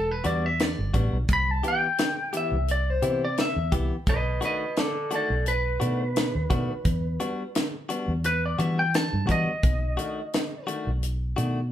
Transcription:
0.00 0.21 E1 medium
0.00 0.11 A4 loud
0.11 0.26 B4 medium
0.24 0.75 E2 medium
0.24 0.48 G3 medium
0.24 0.47 B3 medium
0.24 0.47 D4 medium
0.24 0.47 F#4 medium
0.24 0.46 D5 medium
0.24 closed hi-hat medium
0.46 0.63 E5 medium
0.60 0.95 D5 loud
0.60 snare loud
0.60 closed hi-hat medium
0.79 0.93 G1 medium
0.94 1.11 A1 medium
0.94 1.17 G3 medium
0.94 1.17 B3 medium
0.94 1.17 D4 medium
0.94 1.16 F#4 medium
0.94 kick medium
0.94 closed hi-hat medium
1.13 1.27 B1 medium
1.29 1.61 C2 medium
1.29 kick loud
1.29 closed hi-hat medium
1.33 1.51 B5 loud
1.51 1.65 A5 medium
1.63 1.87 E3 medium
1.63 1.86 B3 medium
1.63 1.86 E4 medium
1.63 1.86 G4 medium
1.63 closed hi-hat medium
1.68 2.33 G5 medium
1.98 snare loud
1.98 closed hi-hat medium
2.33 2.56 E3 medium
2.33 2.56 B3 medium
2.33 2.56 E4 medium
2.33 2.55 G4 medium
2.33 closed hi-hat medium
2.37 2.69 E5 medium
2.52 2.99 C2 medium
2.68 2.90 D5 medium
2.68 closed hi-hat medium
2.90 3.22 C5 medium
3.02 3.52 C3 medium
3.02 3.26 E3 medium
3.02 3.26 B3 medium
3.02 3.25 E4 medium
3.02 3.25 G4 medium
3.02 closed hi-hat medium
3.25 3.39 D5 medium
3.38 3.73 E5 loud
3.38 snare loud
3.38 closed hi-hat medium
3.56 3.71 E2 medium
3.72 3.90 C2 medium
3.72 3.95 E3 medium
3.72 3.95 B3 medium
3.72 3.95 E4 medium
3.72 3.94 G4 medium
3.72 kick medium
3.72 closed hi-hat medium
4.07 4.39 B1 medium
4.07 4.43 B4 medium
4.07 4.42 D#5 loud
4.07 kick loud
4.07 closed hi-hat medium
4.41 4.65 D#3 medium
4.41 4.64 A3 medium
4.41 4.64 D4 medium
4.41 4.64 F#4 medium
4.41 4.76 B4 medium
4.41 closed hi-hat medium
4.45 4.78 D#5 medium
4.76 5.10 A4 medium
4.76 5.12 D5 medium
4.76 snare loud
4.76 closed hi-hat medium
5.11 5.34 D#3 medium
5.11 5.34 A3 medium
5.11 5.34 D4 medium
5.11 5.33 F#4 medium
5.11 5.45 A4 medium
5.11 closed hi-hat medium
5.15 5.47 D5 medium
5.30 5.77 B1 medium
5.46 7.52 B4 loud
5.46 closed hi-hat medium
5.80 6.31 B2 medium
5.80 6.04 D#3 medium
5.80 6.03 A3 medium
5.80 6.03 D4 medium
5.80 6.03 F#4 medium
5.80 closed hi-hat medium
6.16 snare loud
6.16 closed hi-hat medium
6.35 6.49 D#2 medium
6.50 6.68 B2 medium
6.50 6.74 D#3 medium
6.50 6.73 A3 medium
6.50 6.73 D4 medium
6.50 6.73 F#4 medium
6.50 kick medium
6.50 closed hi-hat medium
6.85 7.17 E2 loud
6.85 kick loud
6.85 closed hi-hat medium
7.20 7.43 G3 medium
7.20 7.43 B3 medium
7.20 7.43 D4 medium
7.20 7.42 F#4 medium
7.20 closed hi-hat medium
7.55 snare loud
7.55 closed hi-hat medium
7.89 8.13 G3 medium
7.89 8.12 B3 medium
7.89 8.12 D4 medium
7.89 8.12 F#4 medium
7.89 closed hi-hat medium
8.08 8.55 E2 loud
8.24 8.44 B4 loud
8.24 closed hi-hat medium
8.46 8.60 D5 medium
8.59 9.09 E3 medium
8.59 8.82 G3 medium
8.59 8.82 B3 medium
8.59 8.82 D4 medium
8.59 8.81 F#4 medium
8.59 8.78 E5 loud
8.59 closed hi-hat medium
8.79 8.95 G5 medium
8.94 9.28 A5 medium
8.94 snare loud
8.94 closed hi-hat medium
9.13 9.28 G2 medium
9.27 9.46 E3 medium
9.27 9.51 G3 medium
9.27 9.51 B3 medium
9.27 9.51 D4 medium
9.27 9.50 F#4 medium
9.27 kick medium
9.27 closed hi-hat medium
9.32 10.65 D#5 loud
9.63 9.95 B1 loud
9.63 kick loud
9.63 closed hi-hat medium
9.97 10.21 D#3 medium
9.97 10.21 A3 medium
9.97 10.20 D4 medium
9.97 10.20 F#4 medium
9.97 closed hi-hat medium
10.33 snare loud
10.33 closed hi-hat medium
10.67 10.91 D#3 medium
10.67 10.90 A3 medium
10.67 10.90 D4 medium
10.67 10.90 F#4 medium
10.67 closed hi-hat medium
10.87 11.34 B1 medium
11.03 closed hi-hat medium
11.36 11.70 B2 medium
11.36 11.60 D#3 medium
11.36 11.60 A3 medium
11.36 11.60 D4 medium
11.36 11.59 F#4 medium
11.36 closed hi-hat medium

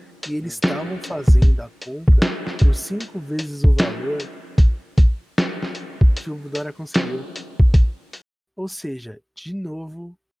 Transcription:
0.23 closed hi-hat medium
0.62 snare loud
0.62 closed hi-hat medium
1.04 closed hi-hat medium
1.28 kick medium
1.42 kick loud
1.42 closed hi-hat medium
1.82 closed hi-hat medium
2.08 kick medium
2.22 snare loud
2.22 closed hi-hat medium
2.47 snare soft
2.59 kick medium
2.59 closed hi-hat medium
3.00 closed hi-hat medium
3.39 closed hi-hat medium
3.64 kick medium
3.79 snare medium
3.79 closed hi-hat medium
4.20 closed hi-hat medium
4.58 kick loud
4.58 closed hi-hat medium
4.98 kick medium
4.98 closed hi-hat medium
5.38 snare loud
5.38 closed hi-hat medium
5.62 snare soft
5.75 closed hi-hat medium
6.01 kick medium
6.17 closed hi-hat medium
6.55 closed hi-hat medium
6.94 snare medium
6.94 closed hi-hat medium
7.36 closed hi-hat medium
7.60 kick medium
7.74 kick loud
7.74 closed hi-hat medium
8.13 closed hi-hat medium

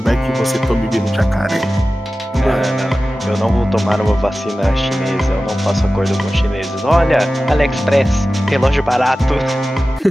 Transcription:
0.00 1.54 A#3 medium
0.00 3.21 D4 medium
0.00 0.62 E4 medium
0.00 0.62 G4 medium
0.05 2.33 C3 medium
0.05 0.84 C3 medium
0.05 1.48 A4 medium
0.05 kick medium
0.05 shaker soft
0.34 0.91 C4 medium
0.34 shaker soft
0.44 shaker soft
0.49 shaker soft
0.54 shaker medium
0.62 1.19 E4 medium
0.62 kick medium
0.62 cross-stick medium
0.62 shaker soft
0.91 1.48 G2 medium
0.91 7.71 C4 medium
0.91 shaker medium
1.06 shaker soft
1.20 1.76 E4 medium
1.20 kick medium
1.20 shaker soft
1.48 1.58 E3 medium
1.48 2.05 A4 medium
1.48 shaker medium
1.54 shaker soft
1.59 1.72 G2 medium
1.59 shaker soft
1.63 cross-stick medium
1.63 shaker soft
1.68 shaker soft
1.73 2.91 E4 medium
1.73 shaker soft
1.77 kick medium
1.77 shaker soft
2.06 4.98 A4 medium
2.06 closed hi-hat soft
2.13 closed hi-hat medium
2.20 closed hi-hat medium
2.34 4.61 C3 medium
2.34 3.13 C3 loud
2.34 3.77 G4 medium
2.34 kick medium
2.34 shaker soft
2.62 3.19 B3 medium
2.62 shaker medium
2.78 shaker soft
2.91 3.48 E4 medium
2.91 kick loud
2.91 cross-stick medium
2.91 shaker soft
3.19 4.27 G2 medium
3.19 4.90 B3 medium
3.19 shaker medium
3.35 shaker soft
3.48 4.05 E4 medium
3.48 kick medium
3.77 4.34 G4 medium
3.77 shaker medium
3.92 cross-stick medium
3.92 shaker soft
4.06 5.19 E4 medium
4.06 kick loud
4.06 shaker soft
4.34 4.63 G4 medium
4.34 shaker medium
4.49 shaker soft
4.63 6.90 C3 medium
4.63 5.41 C3 medium
4.63 6.04 G4 medium
4.63 kick loud
4.63 shaker soft
4.91 5.48 B3 medium
4.91 shaker medium
5.06 shaker soft
5.19 5.76 E4 medium
5.19 kick loud
5.19 cross-stick medium
5.19 shaker soft
5.48 6.55 G2 medium
5.48 7.25 B3 medium
5.48 shaker medium
5.58 shaker medium
5.63 shaker soft
5.68 shaker soft
5.76 6.33 E4 medium
5.76 kick loud
5.76 shaker soft
6.05 6.62 G4 medium
6.05 shaker medium
6.13 shaker medium
6.20 cross-stick medium
6.20 shaker soft
6.27 shaker soft
6.34 9.76 E4 medium
6.34 kick loud
6.34 shaker soft
6.62 9.76 G4 medium
6.62 shaker medium
6.77 shaker soft
6.91 9.18 C3 medium
6.91 7.70 C3 medium
6.91 8.33 A4 medium
6.91 kick loud
6.91 shaker soft
7.19 7.76 A#3 medium
7.19 shaker medium
7.35 shaker soft
7.48 8.05 D4 medium
7.48 kick loud
7.48 cross-stick medium
7.48 shaker soft
7.76 8.84 G2 medium
7.76 9.99 A#3 medium
7.76 shaker medium
7.92 shaker soft
8.05 8.62 D4 medium
8.05 kick medium
8.05 shaker soft
8.33 8.90 A4 medium
8.33 shaker medium
8.48 cross-stick medium
8.48 shaker soft
8.62 9.99 D4 medium
8.62 kick loud
8.62 shaker soft
8.91 9.19 A4 medium
8.91 shaker medium
9.05 shaker soft
9.19 9.99 C3 medium
9.19 9.98 C3 medium
9.19 9.99 A4 medium
9.19 kick loud
9.19 shaker soft
9.48 9.99 C4 medium
9.48 shaker medium
9.63 shaker soft
9.76 9.99 E4 medium
9.76 kick loud
9.76 cross-stick medium
9.76 shaker soft

